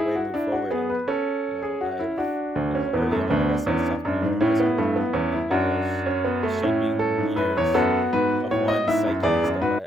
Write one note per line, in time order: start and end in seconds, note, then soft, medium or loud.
0.00 0.20 E4 medium
0.00 0.15 G#4 medium
0.15 0.34 F#4 medium
0.34 0.57 D4 medium
0.34 0.52 E4 medium
0.52 0.70 F#4 medium
0.71 0.94 B3 medium
0.71 0.89 G#4 medium
0.90 1.08 B4 medium
1.08 2.16 C#4 medium
1.08 1.62 A4 medium
1.62 1.81 G#4 medium
1.81 2.00 F#4 medium
1.99 2.18 E4 medium
2.18 2.73 D4 medium
2.18 3.27 F#4 medium
2.56 2.79 D2 medium
2.75 2.93 C#4 medium
2.93 3.12 E2 medium
2.93 3.12 B3 medium
3.12 3.30 F#2 medium
3.12 3.30 A3 medium
3.30 3.53 D2 medium
3.30 3.53 B3 medium
3.30 4.03 D4 medium
3.66 3.90 E2 medium
3.66 3.90 C#4 medium
4.05 4.22 F#2 medium
4.05 4.27 D4 medium
4.22 4.40 G#2 medium
4.40 4.64 A2 medium
4.40 4.59 C#4 medium
4.40 5.31 E4 medium
4.60 4.77 B3 medium
4.78 5.01 G2 medium
4.78 4.96 A3 medium
4.96 5.14 B3 medium
5.13 5.37 E2 medium
5.13 5.32 C#4 medium
5.33 5.51 E4 medium
5.51 6.59 F#2 medium
5.51 6.05 D4 medium
5.51 6.59 F#4 medium
6.06 6.25 C#4 medium
6.25 6.43 B3 medium
6.43 6.62 A3 medium
6.63 7.18 A2 medium
6.63 7.72 C#4 medium
6.63 7.72 E4 medium
6.99 7.23 A4 medium
7.18 7.37 G#2 medium
7.36 7.55 F#2 medium
7.36 7.55 B4 medium
7.57 7.75 E2 medium
7.57 7.75 C#5 medium
7.74 7.98 F#2 medium
7.74 9.80 B3 medium
7.74 8.84 F#4 medium
7.74 7.98 A4 medium
8.13 8.36 G#2 medium
8.13 8.36 B4 medium
8.51 8.74 A2 medium
8.51 8.69 C#5 medium
8.68 8.86 D#5 medium
8.88 9.06 G#2 medium
8.88 9.11 E4 medium
8.88 9.11 E5 medium
9.06 9.24 F#2 medium
9.23 9.42 E2 medium
9.23 9.47 G#4 medium
9.23 9.47 D5 medium
9.44 9.62 F#2 medium
9.61 9.80 G#2 medium
9.61 9.80 F#4 medium
9.61 9.80 B4 medium